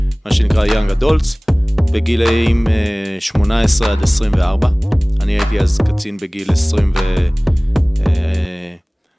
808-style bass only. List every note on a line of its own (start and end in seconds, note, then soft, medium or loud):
0.31 0.50 A#1 loud
0.50 1.07 D#1 loud
1.09 1.28 D#1 loud
1.48 1.77 G#1 loud
1.78 2.44 D#2 loud
2.46 2.65 F#1 loud
2.66 2.85 D#2 loud
3.35 3.63 F#1 loud
3.64 3.85 F#1 loud
3.84 4.02 C#2 loud
4.03 4.32 F#1 loud
4.33 4.54 F#1 loud
4.53 4.62 C#2 loud
4.62 4.83 G#1 loud
4.82 4.92 G#2 loud
4.92 5.57 G#1 loud
5.60 5.79 G#1 loud
5.80 5.99 G#2 loud
6.49 6.77 D#2 loud
6.78 7.15 D#1 loud
7.17 7.46 D#1 loud
7.47 7.68 D#1 loud
7.67 7.75 A#1 loud
7.76 8.05 G#1 loud
8.06 8.45 D#2 loud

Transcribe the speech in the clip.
מה שנקרא young adults, בגילאים 18 אה, עד 24. אני הייתי אז קצין בגיל 20 ו... אה,